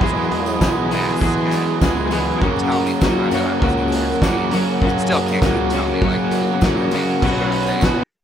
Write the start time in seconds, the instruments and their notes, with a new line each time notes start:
0.01 picked electric bass E2, overdriven electric guitar E2 B2 E3 G#3 B3 G#4, clean electric guitar F#3 E4, kick, tambourine
0.17 tambourine
0.31 picked electric bass E2, open hi-hat, tambourine
0.46 tambourine
0.61 picked electric bass B1, overdriven electric guitar E2 B2 E3 G#3 B3 G#4, clean electric guitar F#3 E4, kick, snare, tambourine
0.90 overdriven electric guitar E2 B2 E3 G#3 B3 G#4, clean electric guitar F#3 E4, open hi-hat, tambourine
1.08 snare
1.21 overdriven electric guitar E2 B2 E3 G#3 B3 G#4, picked electric bass E3, clean electric guitar F#3 E4, kick, tambourine
1.37 tambourine
1.51 open hi-hat, tambourine
1.67 tambourine
1.81 picked electric bass C#2, overdriven electric guitar E2 B2 E3 G#3 B3 G#4, clean electric guitar F#3 E4, kick, snare, tambourine
1.97 tambourine
2.11 overdriven electric guitar E2 B2 E3 G#3 B3 G#4, clean electric guitar F#3 E4, open hi-hat, tambourine
2.41 overdriven electric guitar F#2 C#3 F#3 A#3 C#4 F#4, picked electric bass F#2, kick, tambourine
2.56 tambourine
2.72 open hi-hat, tambourine
2.86 tambourine
3.01 overdriven electric guitar F#2 C#3 F#3 A#3 C#4 F#4, picked electric bass F#3, kick, snare, tambourine
3.31 picked electric bass F#2, overdriven electric guitar F#2 C#3 F#3 A#3 C#4 F#4, open hi-hat, tambourine
3.62 picked electric bass C#2, overdriven electric guitar F#2 C#3 F#3 A#3 C#4 F#4, kick, tambourine
3.78 tambourine
3.92 open hi-hat, tambourine
4.08 tambourine
4.22 picked electric bass F#2, overdriven electric guitar F#2 C#3 F#3 A#3 C#4 F#4, kick, snare, tambourine
4.38 tambourine
4.51 overdriven electric guitar F#2 C#3 F#3 A#3 C#4, picked electric bass F#3, open hi-hat, tambourine
4.55 overdriven electric guitar F#4
4.82 picked electric bass F#2, overdriven electric guitar F#2 C#3 F#3 A#3 C#4 F#4, kick, tambourine
4.98 tambourine
5.12 picked electric bass F#2, open hi-hat, tambourine
5.28 tambourine
5.42 picked electric bass C#2, overdriven electric guitar F#2 C#3 F#3 A#3 C#4 F#4, kick, snare, tambourine
5.57 tambourine
5.71 overdriven electric guitar F#2 C#3 F#3, open hi-hat, tambourine
5.75 overdriven electric guitar A#3 C#4 F#4
5.88 tambourine
6.02 overdriven electric guitar F#2 C#3 F#3 A#3 C#4 F#4, picked electric bass F#3, kick, tambourine
6.17 tambourine
6.31 open hi-hat, tambourine
6.47 tambourine
6.61 picked electric bass F#2, overdriven electric guitar F#2 C#3 F#3 A#3 C#4, kick, snare, tambourine
6.65 overdriven electric guitar F#4
6.77 tambourine
6.91 overdriven electric guitar F#2 C#3 F#3 A#3 C#4 F#4, open hi-hat, tambourine
7.07 tambourine
7.22 picked electric bass B1, overdriven electric guitar B2 F#3 B3 C#4 F#4, tonewheel organ F#4 C#5 B5, kick, crash, tambourine
7.37 tambourine
7.52 open hi-hat, tambourine
7.66 tambourine
7.81 overdriven electric guitar B2 F#3 B3 C#4, picked electric bass B2, kick, snare, tambourine
7.85 overdriven electric guitar F#4